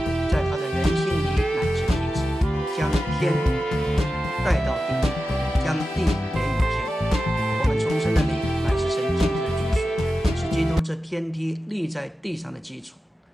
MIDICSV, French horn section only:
0, 0, Header, 1, 2, 480
1, 0, Start_track
1, 0, Tempo, 522648
1, 290, Time_signature, 4, 2, 24, 8
1, 9912, End_track
2, 0, Start_track
2, 0, Title_t, "French horn section"
2, 0, Program_c, 0, 60
2, 0, Note_on_c, 0, 48, 84
2, 0, Note_on_c, 0, 57, 74
2, 0, Note_on_c, 0, 67, 99
2, 272, Note_off_c, 0, 48, 0
2, 288, Note_on_c, 0, 52, 88
2, 2181, Note_off_c, 0, 57, 0
2, 2181, Note_off_c, 0, 67, 0
2, 2195, Note_off_c, 0, 52, 0
2, 2210, Note_on_c, 0, 65, 107
2, 2214, Note_on_c, 0, 50, 99
2, 2214, Note_on_c, 0, 60, 87
2, 4115, Note_off_c, 0, 65, 0
2, 4117, Note_off_c, 0, 60, 0
2, 4137, Note_on_c, 0, 64, 95
2, 4138, Note_on_c, 0, 59, 84
2, 6020, Note_off_c, 0, 50, 0
2, 6038, Note_off_c, 0, 64, 0
2, 6039, Note_off_c, 0, 59, 0
2, 6063, Note_on_c, 0, 57, 88
2, 6065, Note_on_c, 0, 67, 98
2, 6067, Note_on_c, 0, 48, 85
2, 7962, Note_off_c, 0, 48, 0
2, 7976, Note_on_c, 0, 52, 86
2, 9858, Note_off_c, 0, 57, 0
2, 9859, Note_off_c, 0, 67, 0
2, 9873, Note_off_c, 0, 52, 0
2, 9912, End_track
0, 0, End_of_file